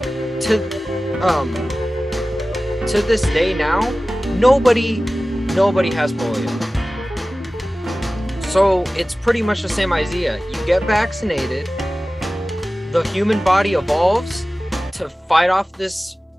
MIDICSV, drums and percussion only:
0, 0, Header, 1, 2, 480
1, 0, Start_track
1, 0, Key_signature, -1, "minor"
1, 0, Tempo, 419874
1, 31, Time_signature, 4, 2, 24, 8
1, 17063, End_track
2, 0, Start_track
2, 0, Title_t, "Drums"
2, 34, Note_on_c, 9, 36, 26
2, 36, Note_on_c, 9, 51, 65
2, 148, Note_off_c, 9, 36, 0
2, 150, Note_off_c, 9, 51, 0
2, 512, Note_on_c, 9, 36, 15
2, 518, Note_on_c, 9, 38, 61
2, 519, Note_on_c, 9, 44, 55
2, 519, Note_on_c, 9, 51, 59
2, 626, Note_off_c, 9, 36, 0
2, 633, Note_off_c, 9, 38, 0
2, 634, Note_off_c, 9, 44, 0
2, 634, Note_off_c, 9, 51, 0
2, 813, Note_on_c, 9, 51, 72
2, 927, Note_off_c, 9, 51, 0
2, 989, Note_on_c, 9, 36, 23
2, 1103, Note_off_c, 9, 36, 0
2, 1467, Note_on_c, 9, 36, 23
2, 1467, Note_on_c, 9, 38, 69
2, 1469, Note_on_c, 9, 44, 64
2, 1469, Note_on_c, 9, 51, 68
2, 1582, Note_off_c, 9, 36, 0
2, 1582, Note_off_c, 9, 38, 0
2, 1583, Note_off_c, 9, 44, 0
2, 1583, Note_off_c, 9, 51, 0
2, 1779, Note_on_c, 9, 51, 51
2, 1893, Note_off_c, 9, 51, 0
2, 1943, Note_on_c, 9, 51, 60
2, 1945, Note_on_c, 9, 36, 22
2, 2057, Note_off_c, 9, 51, 0
2, 2060, Note_off_c, 9, 36, 0
2, 2424, Note_on_c, 9, 38, 61
2, 2425, Note_on_c, 9, 36, 22
2, 2425, Note_on_c, 9, 44, 44
2, 2425, Note_on_c, 9, 51, 60
2, 2539, Note_off_c, 9, 36, 0
2, 2539, Note_off_c, 9, 38, 0
2, 2540, Note_off_c, 9, 44, 0
2, 2540, Note_off_c, 9, 51, 0
2, 2737, Note_on_c, 9, 51, 44
2, 2852, Note_off_c, 9, 51, 0
2, 2905, Note_on_c, 9, 36, 18
2, 2909, Note_on_c, 9, 51, 63
2, 3019, Note_off_c, 9, 36, 0
2, 3023, Note_off_c, 9, 51, 0
2, 3381, Note_on_c, 9, 38, 70
2, 3382, Note_on_c, 9, 44, 58
2, 3382, Note_on_c, 9, 51, 68
2, 3385, Note_on_c, 9, 36, 19
2, 3495, Note_off_c, 9, 38, 0
2, 3496, Note_off_c, 9, 44, 0
2, 3496, Note_off_c, 9, 51, 0
2, 3499, Note_off_c, 9, 36, 0
2, 3696, Note_on_c, 9, 49, 87
2, 3697, Note_on_c, 9, 36, 96
2, 3811, Note_off_c, 9, 36, 0
2, 3811, Note_off_c, 9, 49, 0
2, 4350, Note_on_c, 9, 36, 19
2, 4356, Note_on_c, 9, 38, 59
2, 4357, Note_on_c, 9, 44, 43
2, 4357, Note_on_c, 9, 51, 58
2, 4465, Note_off_c, 9, 36, 0
2, 4470, Note_off_c, 9, 38, 0
2, 4472, Note_off_c, 9, 44, 0
2, 4472, Note_off_c, 9, 51, 0
2, 4667, Note_on_c, 9, 51, 47
2, 4782, Note_off_c, 9, 51, 0
2, 4834, Note_on_c, 9, 36, 23
2, 4835, Note_on_c, 9, 51, 66
2, 4948, Note_off_c, 9, 36, 0
2, 4949, Note_off_c, 9, 51, 0
2, 5316, Note_on_c, 9, 36, 20
2, 5319, Note_on_c, 9, 38, 70
2, 5320, Note_on_c, 9, 44, 58
2, 5320, Note_on_c, 9, 51, 66
2, 5430, Note_off_c, 9, 36, 0
2, 5433, Note_off_c, 9, 38, 0
2, 5434, Note_off_c, 9, 44, 0
2, 5434, Note_off_c, 9, 51, 0
2, 5795, Note_on_c, 9, 36, 28
2, 5797, Note_on_c, 9, 51, 66
2, 5909, Note_off_c, 9, 36, 0
2, 5911, Note_off_c, 9, 51, 0
2, 6272, Note_on_c, 9, 38, 59
2, 6273, Note_on_c, 9, 44, 54
2, 6273, Note_on_c, 9, 51, 60
2, 6276, Note_on_c, 9, 36, 16
2, 6386, Note_off_c, 9, 38, 0
2, 6387, Note_off_c, 9, 44, 0
2, 6387, Note_off_c, 9, 51, 0
2, 6390, Note_off_c, 9, 36, 0
2, 6757, Note_on_c, 9, 36, 19
2, 6757, Note_on_c, 9, 51, 64
2, 6871, Note_off_c, 9, 36, 0
2, 6871, Note_off_c, 9, 51, 0
2, 7064, Note_on_c, 9, 38, 55
2, 7178, Note_off_c, 9, 38, 0
2, 7241, Note_on_c, 9, 38, 44
2, 7242, Note_on_c, 9, 44, 56
2, 7355, Note_off_c, 9, 38, 0
2, 7356, Note_off_c, 9, 44, 0
2, 7388, Note_on_c, 9, 38, 59
2, 7502, Note_off_c, 9, 38, 0
2, 7548, Note_on_c, 9, 38, 86
2, 7662, Note_off_c, 9, 38, 0
2, 7713, Note_on_c, 9, 36, 70
2, 7713, Note_on_c, 9, 49, 66
2, 7827, Note_off_c, 9, 36, 0
2, 7828, Note_off_c, 9, 49, 0
2, 8191, Note_on_c, 9, 38, 55
2, 8192, Note_on_c, 9, 44, 41
2, 8192, Note_on_c, 9, 51, 52
2, 8194, Note_on_c, 9, 36, 21
2, 8305, Note_off_c, 9, 38, 0
2, 8306, Note_off_c, 9, 44, 0
2, 8306, Note_off_c, 9, 51, 0
2, 8308, Note_off_c, 9, 36, 0
2, 8508, Note_on_c, 9, 51, 44
2, 8623, Note_off_c, 9, 51, 0
2, 8677, Note_on_c, 9, 36, 23
2, 8683, Note_on_c, 9, 51, 60
2, 8791, Note_off_c, 9, 36, 0
2, 8797, Note_off_c, 9, 51, 0
2, 8995, Note_on_c, 9, 38, 46
2, 9109, Note_off_c, 9, 38, 0
2, 9159, Note_on_c, 9, 36, 20
2, 9169, Note_on_c, 9, 38, 63
2, 9170, Note_on_c, 9, 44, 54
2, 9170, Note_on_c, 9, 51, 55
2, 9274, Note_off_c, 9, 36, 0
2, 9283, Note_off_c, 9, 38, 0
2, 9284, Note_off_c, 9, 44, 0
2, 9284, Note_off_c, 9, 51, 0
2, 9475, Note_on_c, 9, 51, 47
2, 9590, Note_off_c, 9, 51, 0
2, 9638, Note_on_c, 9, 36, 24
2, 9642, Note_on_c, 9, 51, 61
2, 9752, Note_off_c, 9, 36, 0
2, 9757, Note_off_c, 9, 51, 0
2, 10119, Note_on_c, 9, 36, 20
2, 10121, Note_on_c, 9, 38, 52
2, 10122, Note_on_c, 9, 44, 46
2, 10122, Note_on_c, 9, 51, 57
2, 10234, Note_off_c, 9, 36, 0
2, 10236, Note_off_c, 9, 38, 0
2, 10237, Note_off_c, 9, 44, 0
2, 10237, Note_off_c, 9, 51, 0
2, 10601, Note_on_c, 9, 36, 25
2, 10604, Note_on_c, 9, 51, 54
2, 10716, Note_off_c, 9, 36, 0
2, 10719, Note_off_c, 9, 51, 0
2, 11082, Note_on_c, 9, 36, 23
2, 11086, Note_on_c, 9, 38, 67
2, 11087, Note_on_c, 9, 44, 59
2, 11087, Note_on_c, 9, 51, 65
2, 11196, Note_off_c, 9, 36, 0
2, 11200, Note_off_c, 9, 38, 0
2, 11201, Note_off_c, 9, 44, 0
2, 11201, Note_off_c, 9, 51, 0
2, 11564, Note_on_c, 9, 36, 19
2, 11567, Note_on_c, 9, 51, 59
2, 11678, Note_off_c, 9, 36, 0
2, 11682, Note_off_c, 9, 51, 0
2, 12040, Note_on_c, 9, 36, 16
2, 12043, Note_on_c, 9, 38, 59
2, 12044, Note_on_c, 9, 44, 44
2, 12044, Note_on_c, 9, 51, 52
2, 12155, Note_off_c, 9, 36, 0
2, 12157, Note_off_c, 9, 38, 0
2, 12158, Note_off_c, 9, 44, 0
2, 12158, Note_off_c, 9, 51, 0
2, 12521, Note_on_c, 9, 36, 26
2, 12523, Note_on_c, 9, 51, 57
2, 12635, Note_off_c, 9, 36, 0
2, 12637, Note_off_c, 9, 51, 0
2, 13002, Note_on_c, 9, 36, 21
2, 13003, Note_on_c, 9, 38, 68
2, 13004, Note_on_c, 9, 44, 60
2, 13004, Note_on_c, 9, 51, 67
2, 13116, Note_off_c, 9, 36, 0
2, 13117, Note_off_c, 9, 38, 0
2, 13118, Note_off_c, 9, 44, 0
2, 13118, Note_off_c, 9, 51, 0
2, 13322, Note_on_c, 9, 51, 50
2, 13436, Note_off_c, 9, 51, 0
2, 13481, Note_on_c, 9, 36, 17
2, 13482, Note_on_c, 9, 51, 61
2, 13595, Note_off_c, 9, 36, 0
2, 13596, Note_off_c, 9, 51, 0
2, 13961, Note_on_c, 9, 36, 21
2, 13970, Note_on_c, 9, 38, 55
2, 13971, Note_on_c, 9, 44, 46
2, 13971, Note_on_c, 9, 51, 66
2, 14075, Note_off_c, 9, 36, 0
2, 14084, Note_off_c, 9, 38, 0
2, 14085, Note_off_c, 9, 44, 0
2, 14085, Note_off_c, 9, 51, 0
2, 14276, Note_on_c, 9, 51, 46
2, 14391, Note_off_c, 9, 51, 0
2, 14435, Note_on_c, 9, 36, 23
2, 14437, Note_on_c, 9, 51, 61
2, 14550, Note_off_c, 9, 36, 0
2, 14552, Note_off_c, 9, 51, 0
2, 14914, Note_on_c, 9, 36, 23
2, 14916, Note_on_c, 9, 38, 64
2, 14917, Note_on_c, 9, 44, 51
2, 14917, Note_on_c, 9, 51, 67
2, 15028, Note_off_c, 9, 36, 0
2, 15030, Note_off_c, 9, 38, 0
2, 15031, Note_off_c, 9, 44, 0
2, 15031, Note_off_c, 9, 51, 0
2, 15231, Note_on_c, 9, 51, 50
2, 15346, Note_off_c, 9, 51, 0
2, 15391, Note_on_c, 9, 51, 70
2, 15392, Note_on_c, 9, 36, 23
2, 15506, Note_off_c, 9, 36, 0
2, 15506, Note_off_c, 9, 51, 0
2, 15867, Note_on_c, 9, 38, 52
2, 15868, Note_on_c, 9, 44, 49
2, 15868, Note_on_c, 9, 51, 57
2, 15871, Note_on_c, 9, 36, 21
2, 15981, Note_off_c, 9, 38, 0
2, 15982, Note_off_c, 9, 44, 0
2, 15982, Note_off_c, 9, 51, 0
2, 15985, Note_off_c, 9, 36, 0
2, 16178, Note_on_c, 9, 51, 43
2, 16293, Note_off_c, 9, 51, 0
2, 16351, Note_on_c, 9, 36, 23
2, 16352, Note_on_c, 9, 51, 62
2, 16465, Note_off_c, 9, 36, 0
2, 16466, Note_off_c, 9, 51, 0
2, 16827, Note_on_c, 9, 38, 68
2, 16828, Note_on_c, 9, 44, 56
2, 16828, Note_on_c, 9, 51, 63
2, 16830, Note_on_c, 9, 36, 22
2, 16942, Note_off_c, 9, 38, 0
2, 16943, Note_off_c, 9, 44, 0
2, 16943, Note_off_c, 9, 51, 0
2, 16945, Note_off_c, 9, 36, 0
2, 17063, End_track
0, 0, End_of_file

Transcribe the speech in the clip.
to um to this day now nobody nobody has polio. So it's pretty much the same idea. You get vaccinated the human body evolves to fight off this